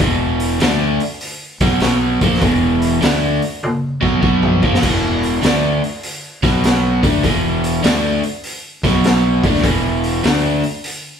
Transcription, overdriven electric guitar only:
0, 0, Header, 1, 2, 480
1, 0, Start_track
1, 0, Tempo, 601805
1, 13, Time_signature, 4, 2, 24, 8
1, 8930, End_track
2, 0, Start_track
2, 0, Title_t, "Overdriven electric guitar"
2, 0, Program_c, 0, 29
2, 1, Note_on_c, 0, 40, 85
2, 4, Note_on_c, 0, 47, 100
2, 12, Note_on_c, 0, 52, 100
2, 478, Note_off_c, 0, 47, 0
2, 481, Note_off_c, 0, 40, 0
2, 481, Note_on_c, 0, 50, 86
2, 484, Note_off_c, 0, 52, 0
2, 487, Note_on_c, 0, 57, 93
2, 494, Note_on_c, 0, 62, 98
2, 795, Note_off_c, 0, 50, 0
2, 798, Note_off_c, 0, 57, 0
2, 801, Note_off_c, 0, 62, 0
2, 1285, Note_on_c, 0, 47, 95
2, 1289, Note_on_c, 0, 54, 98
2, 1294, Note_on_c, 0, 59, 107
2, 1430, Note_off_c, 0, 47, 0
2, 1436, Note_off_c, 0, 54, 0
2, 1439, Note_on_c, 0, 47, 84
2, 1440, Note_off_c, 0, 59, 0
2, 1445, Note_on_c, 0, 54, 81
2, 1450, Note_on_c, 0, 59, 92
2, 1754, Note_off_c, 0, 47, 0
2, 1757, Note_off_c, 0, 54, 0
2, 1759, Note_off_c, 0, 59, 0
2, 1765, Note_on_c, 0, 53, 94
2, 1766, Note_on_c, 0, 46, 86
2, 1770, Note_on_c, 0, 58, 102
2, 1917, Note_on_c, 0, 40, 95
2, 1923, Note_off_c, 0, 46, 0
2, 1923, Note_off_c, 0, 53, 0
2, 1926, Note_off_c, 0, 58, 0
2, 1926, Note_on_c, 0, 47, 90
2, 1928, Note_on_c, 0, 52, 96
2, 2397, Note_off_c, 0, 47, 0
2, 2398, Note_off_c, 0, 40, 0
2, 2400, Note_on_c, 0, 50, 78
2, 2403, Note_off_c, 0, 52, 0
2, 2407, Note_on_c, 0, 57, 84
2, 2414, Note_on_c, 0, 62, 97
2, 2714, Note_off_c, 0, 50, 0
2, 2717, Note_off_c, 0, 57, 0
2, 2721, Note_off_c, 0, 62, 0
2, 3200, Note_on_c, 0, 47, 85
2, 3206, Note_on_c, 0, 54, 88
2, 3211, Note_on_c, 0, 59, 94
2, 3351, Note_off_c, 0, 47, 0
2, 3356, Note_off_c, 0, 54, 0
2, 3360, Note_off_c, 0, 59, 0
2, 3361, Note_on_c, 0, 47, 79
2, 3366, Note_on_c, 0, 54, 84
2, 3370, Note_on_c, 0, 59, 85
2, 3674, Note_off_c, 0, 47, 0
2, 3676, Note_off_c, 0, 54, 0
2, 3678, Note_off_c, 0, 59, 0
2, 3685, Note_on_c, 0, 46, 90
2, 3694, Note_on_c, 0, 53, 93
2, 3697, Note_on_c, 0, 58, 88
2, 3839, Note_off_c, 0, 46, 0
2, 3840, Note_on_c, 0, 40, 86
2, 3842, Note_on_c, 0, 47, 89
2, 3847, Note_off_c, 0, 53, 0
2, 3848, Note_off_c, 0, 58, 0
2, 3852, Note_on_c, 0, 52, 89
2, 4315, Note_off_c, 0, 47, 0
2, 4318, Note_on_c, 0, 50, 81
2, 4319, Note_off_c, 0, 40, 0
2, 4325, Note_off_c, 0, 52, 0
2, 4330, Note_on_c, 0, 57, 78
2, 4331, Note_on_c, 0, 62, 81
2, 4632, Note_off_c, 0, 50, 0
2, 4638, Note_off_c, 0, 57, 0
2, 4639, Note_off_c, 0, 62, 0
2, 5131, Note_on_c, 0, 47, 78
2, 5135, Note_on_c, 0, 54, 98
2, 5141, Note_on_c, 0, 59, 107
2, 5599, Note_off_c, 0, 47, 0
2, 5601, Note_off_c, 0, 54, 0
2, 5604, Note_off_c, 0, 59, 0
2, 5605, Note_on_c, 0, 50, 85
2, 5608, Note_on_c, 0, 57, 92
2, 5616, Note_on_c, 0, 62, 93
2, 5763, Note_off_c, 0, 50, 0
2, 5764, Note_off_c, 0, 57, 0
2, 5765, Note_on_c, 0, 40, 81
2, 5768, Note_off_c, 0, 62, 0
2, 5772, Note_on_c, 0, 47, 96
2, 5775, Note_on_c, 0, 52, 91
2, 6237, Note_off_c, 0, 47, 0
2, 6240, Note_on_c, 0, 50, 79
2, 6242, Note_off_c, 0, 40, 0
2, 6244, Note_off_c, 0, 52, 0
2, 6247, Note_on_c, 0, 57, 87
2, 6250, Note_on_c, 0, 62, 90
2, 6553, Note_off_c, 0, 50, 0
2, 6557, Note_off_c, 0, 57, 0
2, 6558, Note_off_c, 0, 62, 0
2, 7053, Note_on_c, 0, 47, 84
2, 7059, Note_on_c, 0, 54, 95
2, 7059, Note_on_c, 0, 59, 98
2, 7521, Note_off_c, 0, 47, 0
2, 7524, Note_off_c, 0, 54, 0
2, 7524, Note_off_c, 0, 59, 0
2, 7540, Note_on_c, 0, 50, 80
2, 7546, Note_on_c, 0, 57, 86
2, 7550, Note_on_c, 0, 62, 105
2, 7681, Note_on_c, 0, 40, 94
2, 7686, Note_off_c, 0, 50, 0
2, 7688, Note_off_c, 0, 57, 0
2, 7689, Note_on_c, 0, 47, 96
2, 7691, Note_on_c, 0, 52, 102
2, 7695, Note_off_c, 0, 62, 0
2, 8160, Note_off_c, 0, 40, 0
2, 8164, Note_off_c, 0, 47, 0
2, 8165, Note_off_c, 0, 52, 0
2, 8168, Note_on_c, 0, 50, 90
2, 8174, Note_on_c, 0, 57, 87
2, 8176, Note_on_c, 0, 62, 81
2, 8478, Note_off_c, 0, 50, 0
2, 8481, Note_off_c, 0, 57, 0
2, 8482, Note_off_c, 0, 62, 0
2, 8930, End_track
0, 0, End_of_file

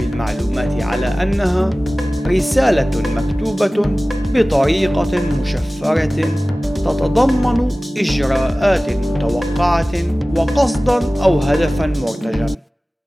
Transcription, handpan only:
0, 0, Header, 1, 2, 480
1, 0, Start_track
1, 0, Tempo, 530973
1, 353, Time_signature, 4, 2, 24, 8
1, 11347, End_track
2, 0, Start_track
2, 0, Title_t, "Handpan"
2, 0, Program_c, 0, 114
2, 241, Note_on_c, 0, 62, 74
2, 348, Note_off_c, 0, 62, 0
2, 353, Note_on_c, 0, 55, 78
2, 467, Note_off_c, 0, 55, 0
2, 479, Note_on_c, 0, 62, 77
2, 544, Note_off_c, 0, 62, 0
2, 593, Note_on_c, 0, 50, 104
2, 665, Note_off_c, 0, 50, 0
2, 716, Note_on_c, 0, 53, 78
2, 825, Note_off_c, 0, 53, 0
2, 1443, Note_on_c, 0, 57, 75
2, 1543, Note_off_c, 0, 57, 0
2, 1554, Note_on_c, 0, 50, 103
2, 1625, Note_off_c, 0, 50, 0
2, 2161, Note_on_c, 0, 62, 74
2, 2268, Note_off_c, 0, 62, 0
2, 2273, Note_on_c, 0, 55, 78
2, 2387, Note_off_c, 0, 55, 0
2, 2403, Note_on_c, 0, 62, 77
2, 2465, Note_off_c, 0, 62, 0
2, 2517, Note_on_c, 0, 50, 112
2, 2587, Note_off_c, 0, 50, 0
2, 2641, Note_on_c, 0, 53, 76
2, 2748, Note_off_c, 0, 53, 0
2, 3363, Note_on_c, 0, 57, 76
2, 3463, Note_off_c, 0, 57, 0
2, 3475, Note_on_c, 0, 50, 99
2, 3546, Note_off_c, 0, 50, 0
2, 4082, Note_on_c, 0, 62, 77
2, 4188, Note_off_c, 0, 62, 0
2, 4197, Note_on_c, 0, 55, 85
2, 4308, Note_off_c, 0, 55, 0
2, 4322, Note_on_c, 0, 62, 75
2, 4385, Note_off_c, 0, 62, 0
2, 4436, Note_on_c, 0, 50, 108
2, 4506, Note_off_c, 0, 50, 0
2, 4558, Note_on_c, 0, 53, 75
2, 4666, Note_off_c, 0, 53, 0
2, 5279, Note_on_c, 0, 57, 78
2, 5381, Note_off_c, 0, 57, 0
2, 5393, Note_on_c, 0, 50, 106
2, 5465, Note_off_c, 0, 50, 0
2, 5999, Note_on_c, 0, 62, 76
2, 6107, Note_off_c, 0, 62, 0
2, 6110, Note_on_c, 0, 55, 83
2, 6225, Note_off_c, 0, 55, 0
2, 6238, Note_on_c, 0, 62, 74
2, 6303, Note_off_c, 0, 62, 0
2, 6353, Note_on_c, 0, 50, 108
2, 6425, Note_off_c, 0, 50, 0
2, 6480, Note_on_c, 0, 53, 82
2, 6587, Note_off_c, 0, 53, 0
2, 7203, Note_on_c, 0, 57, 78
2, 7303, Note_off_c, 0, 57, 0
2, 7314, Note_on_c, 0, 50, 97
2, 7386, Note_off_c, 0, 50, 0
2, 7922, Note_on_c, 0, 62, 80
2, 8028, Note_off_c, 0, 62, 0
2, 8035, Note_on_c, 0, 55, 85
2, 8148, Note_off_c, 0, 55, 0
2, 8163, Note_on_c, 0, 62, 74
2, 8226, Note_off_c, 0, 62, 0
2, 8274, Note_on_c, 0, 50, 117
2, 8345, Note_off_c, 0, 50, 0
2, 8401, Note_on_c, 0, 53, 80
2, 8507, Note_off_c, 0, 53, 0
2, 9120, Note_on_c, 0, 57, 80
2, 9221, Note_off_c, 0, 57, 0
2, 9232, Note_on_c, 0, 50, 104
2, 9304, Note_off_c, 0, 50, 0
2, 9844, Note_on_c, 0, 62, 81
2, 9949, Note_off_c, 0, 62, 0
2, 9954, Note_on_c, 0, 55, 86
2, 10067, Note_off_c, 0, 55, 0
2, 10079, Note_on_c, 0, 62, 79
2, 10144, Note_off_c, 0, 62, 0
2, 10189, Note_on_c, 0, 50, 113
2, 10263, Note_off_c, 0, 50, 0
2, 10316, Note_on_c, 0, 53, 83
2, 10425, Note_off_c, 0, 53, 0
2, 11037, Note_on_c, 0, 57, 75
2, 11140, Note_off_c, 0, 57, 0
2, 11149, Note_on_c, 0, 50, 104
2, 11223, Note_off_c, 0, 50, 0
2, 11347, End_track
0, 0, End_of_file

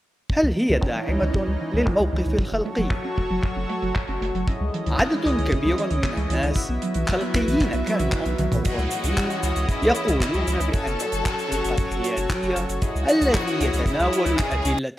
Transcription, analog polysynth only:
0, 0, Header, 1, 2, 480
1, 0, Start_track
1, 0, Key_signature, 4, "minor"
1, 0, Tempo, 521739
1, 277, Time_signature, 4, 2, 24, 8
1, 13605, End_track
2, 0, Start_track
2, 0, Title_t, "Analog polysynth"
2, 0, Program_c, 0, 90
2, 4116, Note_on_c, 0, 64, 71
2, 4116, Note_on_c, 0, 68, 66
2, 4116, Note_on_c, 0, 73, 66
2, 4116, Note_on_c, 0, 75, 78
2, 4808, Note_off_c, 0, 64, 0
2, 4808, Note_off_c, 0, 68, 0
2, 4808, Note_off_c, 0, 73, 0
2, 4808, Note_off_c, 0, 75, 0
2, 4837, Note_on_c, 0, 64, 75
2, 4837, Note_on_c, 0, 68, 72
2, 4837, Note_on_c, 0, 73, 72
2, 4837, Note_on_c, 0, 75, 87
2, 5528, Note_off_c, 0, 64, 0
2, 5528, Note_off_c, 0, 68, 0
2, 5528, Note_off_c, 0, 73, 0
2, 5528, Note_off_c, 0, 75, 0
2, 5555, Note_on_c, 0, 68, 79
2, 5555, Note_on_c, 0, 73, 79
2, 5555, Note_on_c, 0, 75, 95
2, 5556, Note_on_c, 0, 64, 83
2, 6008, Note_off_c, 0, 64, 0
2, 6008, Note_off_c, 0, 68, 0
2, 6008, Note_off_c, 0, 73, 0
2, 6008, Note_off_c, 0, 75, 0
2, 6036, Note_on_c, 0, 64, 78
2, 6036, Note_on_c, 0, 71, 72
2, 6037, Note_on_c, 0, 66, 72
2, 6037, Note_on_c, 0, 76, 87
2, 6728, Note_off_c, 0, 64, 0
2, 6728, Note_off_c, 0, 66, 0
2, 6728, Note_off_c, 0, 71, 0
2, 6728, Note_off_c, 0, 76, 0
2, 6755, Note_on_c, 0, 66, 77
2, 6756, Note_on_c, 0, 64, 83
2, 6756, Note_on_c, 0, 71, 78
2, 6756, Note_on_c, 0, 76, 91
2, 7332, Note_off_c, 0, 66, 0
2, 7332, Note_off_c, 0, 76, 0
2, 7333, Note_off_c, 0, 64, 0
2, 7333, Note_off_c, 0, 71, 0
2, 7356, Note_on_c, 0, 64, 79
2, 7356, Note_on_c, 0, 66, 74
2, 7356, Note_on_c, 0, 71, 75
2, 7356, Note_on_c, 0, 76, 88
2, 7928, Note_off_c, 0, 64, 0
2, 7928, Note_off_c, 0, 66, 0
2, 7928, Note_off_c, 0, 71, 0
2, 7928, Note_off_c, 0, 76, 0
2, 7957, Note_on_c, 0, 64, 72
2, 7957, Note_on_c, 0, 68, 68
2, 7957, Note_on_c, 0, 73, 64
2, 7958, Note_on_c, 0, 75, 82
2, 8648, Note_off_c, 0, 73, 0
2, 8649, Note_off_c, 0, 64, 0
2, 8649, Note_off_c, 0, 68, 0
2, 8649, Note_off_c, 0, 75, 0
2, 8676, Note_on_c, 0, 64, 80
2, 8676, Note_on_c, 0, 73, 74
2, 8676, Note_on_c, 0, 75, 86
2, 8677, Note_on_c, 0, 68, 72
2, 9368, Note_off_c, 0, 64, 0
2, 9368, Note_off_c, 0, 68, 0
2, 9368, Note_off_c, 0, 73, 0
2, 9368, Note_off_c, 0, 75, 0
2, 9396, Note_on_c, 0, 64, 86
2, 9396, Note_on_c, 0, 73, 76
2, 9396, Note_on_c, 0, 75, 93
2, 9397, Note_on_c, 0, 68, 75
2, 9848, Note_off_c, 0, 64, 0
2, 9848, Note_off_c, 0, 68, 0
2, 9848, Note_off_c, 0, 73, 0
2, 9848, Note_off_c, 0, 75, 0
2, 9877, Note_on_c, 0, 61, 78
2, 9877, Note_on_c, 0, 66, 74
2, 9877, Note_on_c, 0, 69, 75
2, 9877, Note_on_c, 0, 73, 89
2, 10568, Note_off_c, 0, 61, 0
2, 10568, Note_off_c, 0, 66, 0
2, 10568, Note_off_c, 0, 69, 0
2, 10568, Note_off_c, 0, 73, 0
2, 10596, Note_on_c, 0, 61, 86
2, 10596, Note_on_c, 0, 66, 78
2, 10596, Note_on_c, 0, 69, 78
2, 10596, Note_on_c, 0, 73, 95
2, 11768, Note_off_c, 0, 61, 0
2, 11768, Note_off_c, 0, 66, 0
2, 11768, Note_off_c, 0, 69, 0
2, 11768, Note_off_c, 0, 73, 0
2, 11797, Note_on_c, 0, 75, 80
2, 11798, Note_on_c, 0, 64, 72
2, 11798, Note_on_c, 0, 68, 69
2, 11798, Note_on_c, 0, 73, 67
2, 12488, Note_off_c, 0, 75, 0
2, 12489, Note_off_c, 0, 64, 0
2, 12489, Note_off_c, 0, 68, 0
2, 12489, Note_off_c, 0, 73, 0
2, 12516, Note_on_c, 0, 68, 74
2, 12516, Note_on_c, 0, 73, 72
2, 12517, Note_on_c, 0, 64, 80
2, 12517, Note_on_c, 0, 75, 88
2, 13208, Note_off_c, 0, 64, 0
2, 13208, Note_off_c, 0, 68, 0
2, 13208, Note_off_c, 0, 73, 0
2, 13208, Note_off_c, 0, 75, 0
2, 13236, Note_on_c, 0, 64, 84
2, 13236, Note_on_c, 0, 68, 78
2, 13236, Note_on_c, 0, 73, 79
2, 13236, Note_on_c, 0, 75, 92
2, 13605, Note_off_c, 0, 64, 0
2, 13605, Note_off_c, 0, 68, 0
2, 13605, Note_off_c, 0, 73, 0
2, 13605, Note_off_c, 0, 75, 0
2, 13605, End_track
0, 0, End_of_file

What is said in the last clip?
هل هي داعمة للموقف الخلقي؟ عدد كبير من الناس خلقيين كانوا أم تطوريين يقولون بأن التحقيق الحيادي الذي يتناول الأدلة